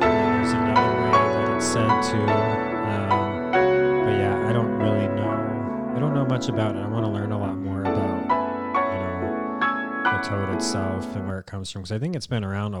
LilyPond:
<<
  \new Staff \with { instrumentName = "Grand piano" } { \time 9/8 \key fis \minor \tempo 4. = 47 << { r1 r8 | r2 <gis'' b'' cis''' e'''>2~ <gis'' b'' cis''' e'''>8 | r1 r8 | } \\ { <a' e'' a''>4 <b' fis'' b''>8 <cis'' gis'' cis'''>4 <b' fis'' b''>8 <a' e'' a''>4 <b' fis'' b''>8 | <fis' cis'' fis''>4. <e' b' e''>4. r4. | r8 <a' d'' fis'' a''>8 <b' e'' gis'' b''>8 <cis'' fis'' a'' cis'''>4 <gis'' cis''' e''' gis'''>8 <fis'' b'' d''' fis'''>4. | } >> }
  \new Staff \with { instrumentName = "Grand piano" } { \time 9/8 \key fis \minor <e,, e,>16 b16 e'16 b16 fis16 b16 d'16 b16 e'16 b16 a16 b16 d'16 b16 e'16 d'16 e'16 b16 | cis,16 b16 e'16 b16 gis16 b16 cis'16 b16 e'16 b16 a16 b16 cis'16 b16 e'16 d'16 e'16 b16 | fis,8 <a b e' gis'>4. <a b e' gis'>4. <a b e' gis'>4 | }
>>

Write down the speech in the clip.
Oh, and then yeah, there's another way that it's said to um, but yeah i don't really know. I don't know much about it. I want to learn a lot more about you know the toad itself and where it comes from because i think it's been around a